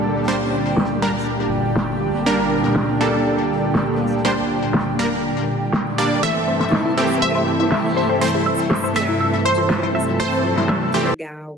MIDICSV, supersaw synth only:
0, 0, Header, 1, 2, 480
1, 0, Start_track
1, 0, Tempo, 495868
1, 271, Time_signature, 4, 2, 24, 8
1, 10786, End_track
2, 0, Start_track
2, 0, Title_t, "Supersaw synth"
2, 0, Program_c, 0, 81
2, 0, Note_on_c, 0, 55, 74
2, 0, Note_on_c, 0, 58, 67
2, 0, Note_on_c, 0, 62, 66
2, 0, Note_on_c, 0, 69, 83
2, 243, Note_off_c, 0, 55, 0
2, 243, Note_off_c, 0, 58, 0
2, 243, Note_off_c, 0, 62, 0
2, 243, Note_off_c, 0, 69, 0
2, 271, Note_on_c, 0, 55, 91
2, 271, Note_on_c, 0, 58, 81
2, 271, Note_on_c, 0, 62, 80
2, 271, Note_on_c, 0, 72, 99
2, 338, Note_off_c, 0, 55, 0
2, 338, Note_off_c, 0, 58, 0
2, 338, Note_off_c, 0, 62, 0
2, 338, Note_off_c, 0, 72, 0
2, 991, Note_on_c, 0, 55, 89
2, 991, Note_on_c, 0, 58, 81
2, 991, Note_on_c, 0, 62, 83
2, 991, Note_on_c, 0, 70, 96
2, 1057, Note_off_c, 0, 55, 0
2, 1058, Note_off_c, 0, 58, 0
2, 1058, Note_off_c, 0, 62, 0
2, 1058, Note_off_c, 0, 70, 0
2, 2190, Note_on_c, 0, 70, 99
2, 2191, Note_on_c, 0, 55, 89
2, 2191, Note_on_c, 0, 58, 83
2, 2191, Note_on_c, 0, 62, 80
2, 2883, Note_off_c, 0, 55, 0
2, 2883, Note_off_c, 0, 58, 0
2, 2883, Note_off_c, 0, 62, 0
2, 2883, Note_off_c, 0, 70, 0
2, 2910, Note_on_c, 0, 69, 84
2, 2911, Note_on_c, 0, 55, 77
2, 2911, Note_on_c, 0, 58, 73
2, 2911, Note_on_c, 0, 62, 71
2, 4083, Note_off_c, 0, 55, 0
2, 4083, Note_off_c, 0, 58, 0
2, 4083, Note_off_c, 0, 62, 0
2, 4083, Note_off_c, 0, 69, 0
2, 4111, Note_on_c, 0, 55, 90
2, 4111, Note_on_c, 0, 58, 82
2, 4111, Note_on_c, 0, 62, 84
2, 4111, Note_on_c, 0, 72, 97
2, 4178, Note_off_c, 0, 55, 0
2, 4178, Note_off_c, 0, 58, 0
2, 4178, Note_off_c, 0, 62, 0
2, 4178, Note_off_c, 0, 72, 0
2, 4831, Note_on_c, 0, 55, 95
2, 4831, Note_on_c, 0, 58, 86
2, 4831, Note_on_c, 0, 62, 85
2, 4832, Note_on_c, 0, 70, 103
2, 4898, Note_off_c, 0, 55, 0
2, 4898, Note_off_c, 0, 58, 0
2, 4898, Note_off_c, 0, 62, 0
2, 4898, Note_off_c, 0, 70, 0
2, 5791, Note_on_c, 0, 55, 86
2, 5791, Note_on_c, 0, 58, 82
2, 5791, Note_on_c, 0, 62, 75
2, 5791, Note_on_c, 0, 74, 99
2, 6003, Note_off_c, 0, 55, 0
2, 6003, Note_off_c, 0, 58, 0
2, 6003, Note_off_c, 0, 62, 0
2, 6003, Note_off_c, 0, 74, 0
2, 6031, Note_on_c, 0, 52, 91
2, 6031, Note_on_c, 0, 57, 81
2, 6031, Note_on_c, 0, 60, 82
2, 6031, Note_on_c, 0, 69, 96
2, 6723, Note_off_c, 0, 52, 0
2, 6723, Note_off_c, 0, 57, 0
2, 6723, Note_off_c, 0, 60, 0
2, 6723, Note_off_c, 0, 69, 0
2, 6751, Note_on_c, 0, 57, 69
2, 6752, Note_on_c, 0, 52, 78
2, 6752, Note_on_c, 0, 60, 68
2, 6752, Note_on_c, 0, 67, 83
2, 7923, Note_off_c, 0, 52, 0
2, 7923, Note_off_c, 0, 57, 0
2, 7923, Note_off_c, 0, 60, 0
2, 7924, Note_off_c, 0, 67, 0
2, 7951, Note_on_c, 0, 52, 92
2, 7951, Note_on_c, 0, 60, 81
2, 7952, Note_on_c, 0, 57, 81
2, 7952, Note_on_c, 0, 72, 105
2, 8018, Note_off_c, 0, 52, 0
2, 8018, Note_off_c, 0, 57, 0
2, 8018, Note_off_c, 0, 60, 0
2, 8018, Note_off_c, 0, 72, 0
2, 8671, Note_on_c, 0, 52, 93
2, 8671, Note_on_c, 0, 57, 85
2, 8671, Note_on_c, 0, 60, 85
2, 8671, Note_on_c, 0, 69, 98
2, 8738, Note_off_c, 0, 52, 0
2, 8738, Note_off_c, 0, 57, 0
2, 8738, Note_off_c, 0, 60, 0
2, 8738, Note_off_c, 0, 69, 0
2, 9871, Note_on_c, 0, 52, 91
2, 9871, Note_on_c, 0, 57, 82
2, 9871, Note_on_c, 0, 60, 79
2, 9871, Note_on_c, 0, 69, 99
2, 10563, Note_off_c, 0, 52, 0
2, 10563, Note_off_c, 0, 57, 0
2, 10563, Note_off_c, 0, 60, 0
2, 10563, Note_off_c, 0, 69, 0
2, 10591, Note_on_c, 0, 52, 78
2, 10591, Note_on_c, 0, 57, 70
2, 10591, Note_on_c, 0, 60, 70
2, 10591, Note_on_c, 0, 67, 85
2, 10786, Note_off_c, 0, 52, 0
2, 10786, Note_off_c, 0, 57, 0
2, 10786, Note_off_c, 0, 60, 0
2, 10786, Note_off_c, 0, 67, 0
2, 10786, End_track
0, 0, End_of_file